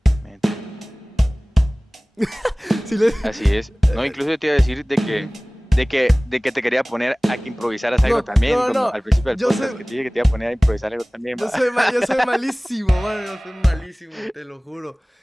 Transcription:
0.06 kick, closed hi-hat
0.43 snare, closed hi-hat
0.81 closed hi-hat
1.19 kick, closed hi-hat
1.56 kick, closed hi-hat
1.94 closed hi-hat
2.32 closed hi-hat
2.70 snare, closed hi-hat
3.08 closed hi-hat
3.45 kick, closed hi-hat
3.83 kick, closed hi-hat
4.20 closed hi-hat
4.59 kick, closed hi-hat
4.97 snare, closed hi-hat
5.35 closed hi-hat
5.72 kick, closed hi-hat
6.09 kick, closed hi-hat
6.47 closed hi-hat
6.85 closed hi-hat
7.23 snare, closed hi-hat
7.61 closed hi-hat
7.98 kick, closed hi-hat
8.36 kick, closed hi-hat
8.74 closed hi-hat
9.12 kick, closed hi-hat
9.50 snare, closed hi-hat
9.88 closed hi-hat
10.24 kick, closed hi-hat
10.62 kick, closed hi-hat
11.00 closed hi-hat
11.38 closed hi-hat
12.89 kick, crash
13.26 closed hi-hat
13.64 kick, closed hi-hat

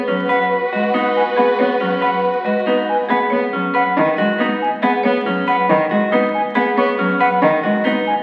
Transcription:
Already playing: F#4 B4 C#5
0.08 F#3 C#4 B4
0.29 B4 F#5
0.51 B4
0.72 G#3 F#4 B4 D#5
0.93 B3 D#4 B4
1.15 B4 G#5
1.36 B3 G#4 B4 F#5
1.58 B3 B4 C#5
1.80 F#3 C#4 B4
2.01 B4 F#5
2.23 B4
2.45 G#3 F#4 B4 D#5
2.66 B3 D#4 B4
2.88 B4 G#5
3.09 B3 G#4 B4 F#5
3.30 B3 C#5
3.53 F#3 C#4
3.74 B4 F#5
3.97 D#3
4.17 G#3 F#4 D#5
4.38 B3 D#4 B4
4.61 G#5
4.82 B3 G#4 B4 F#5
5.03 B3 C#5
5.25 F#3 C#4
5.48 B4 F#5
5.69 D#3
5.91 G#3 F#4 D#5
6.12 B3 D#4 B4
6.34 G#5
6.55 B3 G#4 B4 F#5
6.77 B3 C#5 C#6
6.99 F#3 C#4
7.20 B4 F#5
7.42 D#3
7.63 G#3 F#4 D#5
7.84 B3 D#4 B4
8.07 G#5

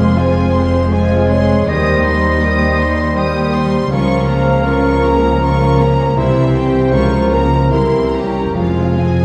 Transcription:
Already playing: F1 F2 F3 G#3 A#3 C4 F4 G#4 C5 F5 C6
0.15 F3 G#3 C4 F4 C5 G#5
0.40 G#4
0.52 G#3 G#4 C6
0.66 F5
0.91 F3 G#3 F4 C5 G#5
1.17 F4
1.29 G#3 G#4 C#5 C6
1.42 G#3
1.66 D#2 D#3 G3 G4 C5 D#5 D#6
1.91 D#4
2.04 G3 D#4 C6
2.16 G3
2.38 D#3 G4
2.42 G4 D#6
2.66 C5
2.77 G3 D#4 C6
2.91 G4
3.14 D#3 G3 G4 G5 D#6
3.41 D#4
3.51 G3 D#4 C6
3.65 G3
3.89 C#2 C#3 F3 C#4 F4 A#4 F5
3.93 C#6
4.16 C#4
4.27 A#3 C#4 A#5
4.41 A#3
4.64 C#4 F4 A#4 C#6
4.89 A#4
5.02 A#3 C#4 A#5
5.15 F4
5.40 A#3 C#4 F4 C#6
5.67 C#4
5.78 A#3 C#4 A#5
5.92 A#3
6.16 C2 C3 E3 G3 E4 G4 C5 E5
6.42 C4
6.55 C4 G4 G5
6.67 E4 G4
6.92 C#2 C#3 F3 C#4 F4 A#4 C#6
7.18 A#3
7.31 A#3 C#4 A#4 A#5
7.44 F4 A#4
7.70 C2 C3 E3 C4 E4 G4 C6
7.99 A#3
8.12 C#4 G4 A#5
8.26 E4 C#5
8.54 F1 F2 F3 G#3 F4 G#4 F5 G#5
8.84 G#3
8.98 C4 G#4 G#5
9.13 F4

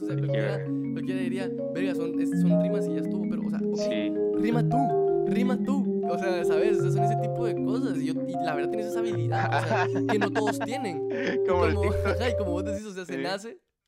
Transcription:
0.10 C#3
0.29 C#5
0.46 A#4
0.66 C#4
0.84 A#3
1.03 C4
1.21 A#3
1.40 A#4
1.58 C#5
1.77 C#4
1.95 A#4
2.14 C#4
2.32 F3
2.50 D#5
2.69 G#4
2.87 D#4
3.05 G#3
3.24 A#3
3.42 G#3
3.60 G#4
3.78 D#5
3.97 D#4
4.16 G#4
4.34 D#4
4.52 D#3
4.71 F5
4.89 G4
5.08 F4
5.27 G3
5.45 G#3
5.65 G3
5.85 G4
6.03 F5
6.22 F4
6.41 G4
6.60 F4
6.79 C#3
6.98 F5
7.19 C5
7.37 F4
7.57 C4
7.77 C#4
7.96 C4
8.15 C5
8.34 F5
8.53 F4
8.72 C5
8.92 F4
9.12 A#2
9.32 G5
9.52 C#5
9.72 G4
9.93 C#4
10.13 D#4
10.32 C#4
10.52 C#5
10.72 G5
10.93 G4
11.12 C#5
11.33 G4
11.52 F2
11.71 G#4
11.90 D5
12.09 C5
12.28 D5
12.47 D4
12.66 D5

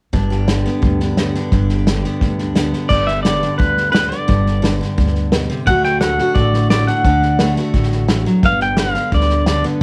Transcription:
0.13 G1 G2 D4, kick, snare
0.30 G4, snare
0.48 D3, snare, hi-hat pedal
0.66 B3, snare
0.82 D2 G2, kick, snare
1.00 D4, snare
1.17 D3 B3, snare, hi-hat pedal
1.35 D4, snare
1.52 G1 G2 D4, kick, snare
1.69 G4, snare
1.87 D3, snare, hi-hat pedal
2.04 B3, snare
2.21 D2 G2, kick, snare
2.38 D4, snare
2.55 D3 B3, snare, hi-hat pedal
2.73 D4, snare
2.89 G1 G2 B3 D5, kick, snare, crash
3.07 E5, snare
3.23 D3 D5, snare, hi-hat pedal
3.42 D4, snare
3.58 D2 G2 B4, kick, snare
3.77 snare
3.92 D3 B4, snare, hi-hat pedal
4.09 B3 D5, snare
4.28 G1 G2 B3, kick, snare
4.46 snare
4.62 D3, snare, hi-hat pedal
4.81 D4, snare
4.98 D2 G2, kick, snare
5.07 snare
5.15 snare
5.32 B2, snare, hi-hat pedal
5.50 C3, snare
5.67 D2 D3 A3 D4 F#4 F#5, kick, snare
5.84 G5, snare
6.01 A3 F#5, snare, hi-hat pedal
6.18 F#4, snare
6.35 A1 A2 D5, kick, snare
6.53 snare
6.70 A3 D5, snare, hi-hat pedal
6.87 D4 F#5, snare
7.04 D2 D3 D4, kick, snare
7.22 snare
7.39 A3, snare, hi-hat pedal
7.57 F#4, snare
7.74 A1 A2, kick, snare
7.83 snare
7.91 snare
8.08 E3, snare, hi-hat pedal
8.26 F#3, snare
8.43 G1 G2 B3 F5, kick, snare
8.60 G5, snare
8.77 D3 F5, snare, hi-hat pedal
8.95 D4, snare
9.12 D2 G2 D5, kick, snare
9.21 snare
9.29 snare
9.46 D3 D5, snare, hi-hat pedal
9.64 B3, snare

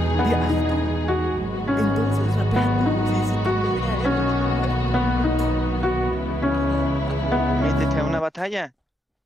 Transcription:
Already playing: E2 B2 E3 G#3 D#4 G#4
0.19 B3
0.49 D#4
1.08 F#4
1.37 G#1 D#3 F#3 B3 F#4
1.67 C#4
2.56 B3
2.86 D#4
3.45 F#4
3.75 B1 A#3
4.05 C#4
4.94 B3
5.24 D#4
5.83 F#4
6.12 C#2 C#3 E3 G#3 E4
6.42 C#4
7.32 B3
7.61 C#4

